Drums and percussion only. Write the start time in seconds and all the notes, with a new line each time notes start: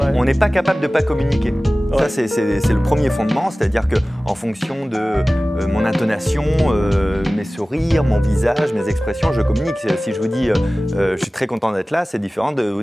0.00 kick, closed hi-hat
0.33 shaker
0.65 snare, closed hi-hat
0.98 kick, shaker
1.32 kick, closed hi-hat
1.65 kick, closed hi-hat, shaker
1.98 snare, closed hi-hat
2.31 shaker
2.64 kick, closed hi-hat
2.97 shaker
3.29 snare, closed hi-hat
3.62 kick, shaker
3.95 kick, closed hi-hat
4.28 closed hi-hat, shaker
4.61 snare, closed hi-hat
4.94 shaker
5.27 kick, closed hi-hat
5.61 shaker
5.93 snare, closed hi-hat
6.26 kick, closed hi-hat, shaker
6.59 kick, closed hi-hat
6.92 kick, closed hi-hat, shaker
7.13 snare
7.25 snare, closed hi-hat
7.57 shaker
7.90 kick, closed hi-hat
8.23 shaker
8.56 snare, closed hi-hat
8.89 kick, shaker
9.23 kick, closed hi-hat
9.56 closed hi-hat, shaker
9.89 snare, closed hi-hat
10.22 shaker
10.55 kick, closed hi-hat
10.88 shaker
11.21 closed hi-hat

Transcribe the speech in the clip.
On n'est pas capable de pas communiquer. Ça, c'est le premier fondement, c'est-à-dire qu'en fonction de euh, mon intonation, euh, mes sourires, mon visage, mes expressions, je communique. Si je vous dis euh, je suis très content d'être là, c'est différent de vous